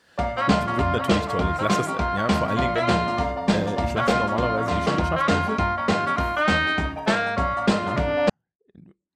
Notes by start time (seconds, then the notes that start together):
0.18 A#1 A#2 D5 F5 A#5, kick, closed hi-hat
0.36 C#4 D5 F5 A#5, closed hi-hat
0.48 D2 F3 G#3 D4 F4 D5 F5 A#5, snare, closed hi-hat
0.67 C#4 D4 F4 D5 F5 A#5, closed hi-hat
0.78 F2 C3 F4 D5 F5 A#5, kick, closed hi-hat
0.97 C#4 D5 F5 A#5
1.08 D2 D3 F4 D5 F5 A#5, snare, closed hi-hat
1.28 C#4 D5 F5 A#5, muted upright bass stroke, closed hi-hat
1.38 D#2 D#3 F4 D#5 G5 A#5, kick, closed hi-hat
1.57 C#4 D#5 G5 A#5, muted upright bass stroke, closed hi-hat
1.68 G2 D#3 G3 C#4 F4 G4 D#5 G5 C6, snare, closed hi-hat
1.87 C#4 G4 D#5 G5 A#5, muted upright bass stroke, closed hi-hat
1.98 G2 A#2 F4 D#5 G5 A#5, kick, closed hi-hat
2.17 C#4 D#5 G5 A#5, muted upright bass stroke
2.28 D#2 C3 F4 D#5 G5 A#5, snare, closed hi-hat
2.45 C#4 D#5 G5 A#5, closed hi-hat
2.56 A#1 A#2 F4 D5 F5 A#5, kick, closed hi-hat
2.75 F4 D5 F5 A#5, closed hi-hat
2.87 D2 F3 G#3 D4 F4 D5 F5 A#5, snare, closed hi-hat
3.06 D4 F4 D5 F5 A#5, closed hi-hat
3.17 C2 F2 D5 F5 A#5, kick, closed hi-hat
3.36 D5 F5 A#5, muted upright bass stroke
3.47 A#1 F3 G#3 D4 F4 D5 F5 A#5, snare, closed hi-hat
3.66 D4 F4 D5 F5 A#5, closed hi-hat
3.76 D2 A#2 D5 F5 A#5, kick, closed hi-hat
3.96 C#4 D5 F5 A#5, muted upright bass stroke, closed hi-hat
4.07 C2 F3 G#3 D4 F4 F5 A#5, snare, closed hi-hat
4.26 C#4 D4 F4 D5 F5 A#5, closed hi-hat
4.37 A#1 F2 F4 D5 F5 A#5, kick, closed hi-hat
4.56 C#4 D5 F5 A#5
4.67 D2 F3 G#3 D4 F4 D5 F5 A#5, snare
4.86 C#4 D4 F4 D5 F5 A#5, snare
4.97 D#2 D#3 F4 D#5 G5 A#5, kick, closed hi-hat
5.16 C#4 D#5 G5 C6, closed hi-hat
5.28 F2 D#3 G3 C#4 F4 G4 D#5 G5 A#5, snare, closed hi-hat
5.46 C#4 G4 D#5 G5 A#5, closed hi-hat
5.51 C#4
5.58 G2 A#2 F4 D#5 G5 A#5, kick, closed hi-hat
5.77 C#4 D#5 G5 A#5
5.88 G#2 D#3 G3 C#4 F4 G4 D#5 G5 A#5, snare, closed hi-hat
6.06 C#4 G4 D#5 G5 A#5, closed hi-hat
6.17 A#2 D#3 F4 D#5 G5 A#5, kick, closed hi-hat
6.36 D#4 D#5 G5 A#5, muted upright bass stroke, closed hi-hat
6.47 D#2 D#3 G3 C#4 G4 D#5 G5 A#5, snare, closed hi-hat
6.66 C#4 G4 D#5 G5 A#5, closed hi-hat
6.77 C#2 C#3 D#5 G5 A#5, kick, closed hi-hat
6.96 D#5 G5 A#5, muted upright bass stroke
7.06 C2 G#2 A#3 D#5 G5, snare, closed hi-hat
7.25 D#5 G5 A#5, closed hi-hat
7.36 A#1 A#2 C#4 D5 F5 A#5, kick, closed hi-hat
7.56 D5 F5 A#5, muted upright bass stroke, closed hi-hat
7.67 G1 F3 G#3 D4 F4 D5 A#5, snare, closed hi-hat
7.86 D5 F5 A#5, closed hi-hat
7.97 G#1 F2 D4 D5 F5 A#5, kick, closed hi-hat
8.17 D5 F5 A#5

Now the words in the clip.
und wirkt natürlich toll. Ich lasse das, ja, vor allen Dingen, wenn du, äh, ich lasse normalerweise die Schülerschaft würfeln. Ja.